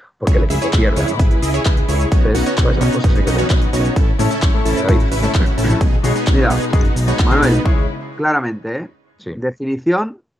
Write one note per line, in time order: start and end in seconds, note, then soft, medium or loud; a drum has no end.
0.27 0.44 C#2 loud
0.27 5.77 C#3 medium
0.27 2.10 G#3 medium
0.27 0.42 E4 loud
0.27 2.10 E4 medium
0.27 0.42 G#4 medium
0.27 0.42 C#5 loud
0.27 kick loud
0.27 closed hi-hat medium
0.27 shaker soft
0.50 0.59 C#2 loud
0.50 0.60 E4 medium
0.50 0.60 G#4 medium
0.50 0.60 E5 loud
0.50 open hi-hat loud
0.50 shaker medium
0.62 0.71 E4 medium
0.62 0.71 G#4 medium
0.62 0.71 C#5 medium
0.62 closed hi-hat medium
0.62 shaker soft
0.73 0.82 C#2 medium
0.73 0.94 E4 medium
0.73 0.94 E5 medium
0.73 kick loud
0.73 clap loud
0.73 closed hi-hat medium
0.73 shaker soft
0.96 1.05 C#2 medium
0.96 1.11 E4 medium
0.96 1.11 G#4 medium
0.96 1.11 C#5 medium
0.96 open hi-hat medium
0.96 shaker medium
1.08 closed hi-hat medium
1.08 shaker soft
1.19 1.37 G#1 loud
1.19 1.40 E4 loud
1.19 1.40 G#4 medium
1.19 1.40 B4 loud
1.19 kick loud
1.19 closed hi-hat medium
1.19 shaker soft
1.31 closed hi-hat soft
1.42 1.60 C#2 medium
1.42 1.51 E4 medium
1.42 1.51 G#4 medium
1.42 1.51 D#5 loud
1.42 open hi-hat loud
1.42 shaker medium
1.54 1.63 E4 medium
1.54 1.63 G#4 medium
1.54 1.63 C#5 loud
1.54 closed hi-hat medium
1.54 shaker soft
1.65 1.83 C#2 medium
1.65 1.86 E4 medium
1.65 1.86 B4 medium
1.65 kick loud
1.65 clap loud
1.65 closed hi-hat medium
1.65 shaker soft
1.77 closed hi-hat soft
1.89 2.06 C#2 loud
1.89 2.09 E4 medium
1.89 2.09 G#4 medium
1.89 2.09 C#5 medium
1.89 open hi-hat loud
1.89 shaker medium
2.00 closed hi-hat medium
2.00 shaker soft
2.12 2.29 B1 loud
2.12 2.26 B3 loud
2.12 3.95 B3 medium
2.12 2.26 C#4 medium
2.12 2.26 D#4 medium
2.12 3.95 D#4 medium
2.12 2.26 F#4 medium
2.12 2.26 C#5 loud
2.12 kick loud
2.12 closed hi-hat medium
2.12 shaker soft
2.35 2.43 B1 loud
2.35 2.45 B3 medium
2.35 2.45 C#4 medium
2.35 2.45 D#4 medium
2.35 2.45 F#4 medium
2.35 2.45 F#5 medium
2.35 open hi-hat loud
2.35 shaker medium
2.46 2.55 B3 medium
2.46 2.55 C#4 medium
2.46 2.55 D#4 medium
2.46 2.55 F#4 medium
2.46 2.55 C#5 medium
2.46 closed hi-hat medium
2.46 shaker soft
2.58 2.66 B1 medium
2.58 2.78 B3 medium
2.58 2.78 C#4 medium
2.58 2.78 D#4 medium
2.58 2.78 F#4 medium
2.58 2.78 F#5 loud
2.58 kick loud
2.58 clap loud
2.58 closed hi-hat medium
2.58 shaker soft
2.81 2.90 B1 medium
2.81 2.96 B3 medium
2.81 2.96 C#4 medium
2.81 2.96 D#4 medium
2.81 2.96 F#4 medium
2.81 2.96 C#5 medium
2.81 open hi-hat medium
2.81 shaker medium
2.92 closed hi-hat medium
2.92 shaker soft
3.04 3.21 F#1 medium
3.04 3.24 B3 medium
3.04 3.24 C#4 medium
3.04 3.24 D#4 medium
3.04 3.24 F#4 medium
3.04 3.24 B4 loud
3.04 kick loud
3.04 closed hi-hat medium
3.04 shaker soft
3.15 closed hi-hat soft
3.27 3.44 B1 medium
3.27 3.36 B3 medium
3.27 3.36 C#4 medium
3.27 3.36 D#4 medium
3.27 3.36 F#4 medium
3.27 3.36 D#5 loud
3.27 open hi-hat loud
3.27 shaker medium
3.38 3.47 B3 medium
3.38 3.47 C#4 medium
3.38 3.47 D#4 medium
3.38 3.47 F#4 medium
3.38 3.47 C#5 loud
3.38 closed hi-hat medium
3.38 shaker soft
3.50 3.67 B1 medium
3.50 3.70 B3 medium
3.50 3.70 C#4 medium
3.50 3.70 D#4 medium
3.50 3.70 B4 medium
3.50 kick loud
3.50 clap loud
3.50 closed hi-hat medium
3.50 shaker soft
3.62 closed hi-hat soft
3.73 3.90 B1 loud
3.73 3.94 B3 medium
3.73 3.94 C#4 medium
3.73 3.94 D#4 medium
3.73 3.94 F#4 medium
3.73 3.94 C#5 loud
3.73 open hi-hat loud
3.73 shaker medium
3.85 closed hi-hat medium
3.85 shaker soft
3.96 4.13 A1 loud
3.96 5.79 A3 medium
3.96 4.11 C#4 loud
3.96 4.11 E4 medium
3.96 5.79 E4 medium
3.96 4.11 A4 loud
3.96 kick loud
3.96 closed hi-hat medium
3.96 shaker soft
4.19 4.28 A1 loud
4.19 4.30 A2 medium
4.19 4.30 A3 medium
4.19 4.29 C#4 medium
4.19 4.30 C#4 medium
4.19 4.29 E4 medium
4.19 4.31 E4 medium
4.19 4.31 A4 loud
4.19 4.29 C#5 medium
4.19 open hi-hat loud
4.19 shaker medium
4.31 4.40 C#4 medium
4.31 4.40 E4 medium
4.31 4.40 A4 medium
4.31 closed hi-hat soft
4.31 shaker soft
4.42 4.51 A1 medium
4.42 4.63 C#4 medium
4.42 4.63 E4 medium
4.42 4.63 C#5 loud
4.42 kick loud
4.42 clap loud
4.42 closed hi-hat medium
4.42 shaker soft
4.53 4.86 A2 medium
4.53 4.86 A3 medium
4.53 4.86 C#4 medium
4.53 4.86 E4 medium
4.53 4.86 A4 medium
4.65 4.74 A1 loud
4.65 4.80 C#4 medium
4.65 4.80 E4 medium
4.65 4.80 A4 medium
4.65 open hi-hat loud
4.65 shaker medium
4.77 closed hi-hat medium
4.77 shaker soft
4.88 4.95 A2 loud
4.88 5.06 A2 loud
4.88 4.95 A3 medium
4.88 5.09 C#4 medium
4.88 4.96 C#4 medium
4.88 5.09 E4 medium
4.88 4.96 E4 medium
4.88 5.09 F#4 loud
4.88 4.96 A4 loud
4.88 kick loud
4.88 closed hi-hat medium
4.88 shaker soft
5.00 closed hi-hat soft
5.12 5.29 A1 medium
5.12 5.20 C#4 medium
5.12 5.20 E4 medium
5.12 5.20 B4 loud
5.12 open hi-hat loud
5.12 shaker medium
5.23 5.30 A2 medium
5.23 5.30 A3 medium
5.23 5.32 C#4 medium
5.23 5.30 C#4 medium
5.23 5.32 E4 medium
5.23 5.30 E4 medium
5.23 5.32 A4 loud
5.23 5.31 A4 loud
5.23 closed hi-hat medium
5.23 shaker soft
5.35 5.52 A1 medium
5.35 5.55 C#4 medium
5.35 5.55 E4 medium
5.35 5.55 F#4 medium
5.35 kick loud
5.35 clap loud
5.35 closed hi-hat medium
5.35 shaker soft
5.46 closed hi-hat soft
5.58 5.75 A1 loud
5.58 5.78 C#4 medium
5.58 5.78 E4 medium
5.58 5.78 A4 medium
5.58 open hi-hat loud
5.58 shaker medium
5.69 5.79 A3 medium
5.69 5.79 C#4 medium
5.69 5.80 E4 medium
5.69 5.80 A4 medium
5.69 closed hi-hat medium
5.69 shaker soft
5.81 5.98 B1 loud
5.81 7.64 B2 medium
5.81 7.64 G#3 medium
5.81 5.96 B3 loud
5.81 5.96 D#4 medium
5.81 7.64 D#4 medium
5.81 5.96 G#4 loud
5.81 kick loud
5.81 closed hi-hat medium
5.81 shaker soft
6.03 6.13 B1 loud
6.03 6.15 B2 medium
6.03 6.15 G#3 medium
6.03 6.14 B3 medium
6.03 6.15 B3 medium
6.03 6.14 D#4 medium
6.03 6.15 D#4 medium
6.03 6.15 G#4 loud
6.03 6.14 C#5 medium
6.03 open hi-hat loud
6.03 shaker medium
6.16 6.24 B3 medium
6.16 6.24 D#4 medium
6.16 6.24 G#4 medium
6.16 closed hi-hat medium
6.16 shaker soft
6.27 6.36 B1 medium
6.27 6.47 B3 medium
6.27 6.47 D#4 medium
6.27 6.47 C#5 loud
6.27 kick loud
6.27 clap loud
6.27 closed hi-hat medium
6.27 shaker soft
6.38 6.70 B2 medium
6.38 6.70 G#3 medium
6.38 6.70 B3 medium
6.38 6.71 D#4 medium
6.38 6.71 G#4 medium
6.50 6.59 B1 medium
6.50 6.65 B3 medium
6.50 6.65 D#4 medium
6.50 6.65 G#4 medium
6.50 open hi-hat loud
6.50 shaker medium
6.62 closed hi-hat soft
6.62 shaker soft
6.73 6.90 F#1 loud
6.73 6.80 B2 medium
6.73 6.80 G#3 medium
6.73 6.80 B3 medium
6.73 6.94 B3 medium
6.73 6.94 D#4 medium
6.73 6.80 D#4 medium
6.73 6.94 F#4 loud
6.73 6.80 G#4 loud
6.73 kick loud
6.73 closed hi-hat medium
6.73 shaker soft
6.85 closed hi-hat soft
6.96 7.13 B1 medium
6.96 open hi-hat loud
6.96 shaker medium
7.07 7.28 B2 medium
7.07 7.28 G#3 medium
7.07 7.18 B3 medium
7.07 7.28 B3 medium
7.07 7.18 D#4 medium
7.07 7.28 D#4 medium
7.07 7.28 B4 medium
7.07 7.18 C#5 medium
7.07 closed hi-hat soft
7.07 shaker soft
7.19 7.37 B1 medium
7.19 7.40 B3 medium
7.19 7.40 D#4 medium
7.19 7.40 F#4 loud
7.19 kick loud
7.19 clap loud
7.19 closed hi-hat medium
7.19 shaker soft
7.30 7.42 B2 loud
7.30 7.42 G#3 medium
7.30 7.42 B3 medium
7.30 7.42 D#4 medium
7.30 7.42 G#4 loud
7.30 closed hi-hat soft
7.42 7.60 B1 loud
7.42 7.63 B3 medium
7.42 7.63 D#4 medium
7.42 7.63 B4 loud
7.42 open hi-hat loud
7.42 shaker medium
7.54 closed hi-hat medium
7.54 shaker soft
7.64 7.87 C#2 loud
7.64 7.87 C#3 medium
7.64 7.82 G#3 medium
7.64 7.87 G#3 medium
7.64 7.82 C#4 medium
7.64 7.87 E4 medium
7.64 7.83 E4 medium
7.64 7.83 G#4 medium
7.64 7.84 G#4 loud
7.64 7.83 C#5 loud
7.64 kick loud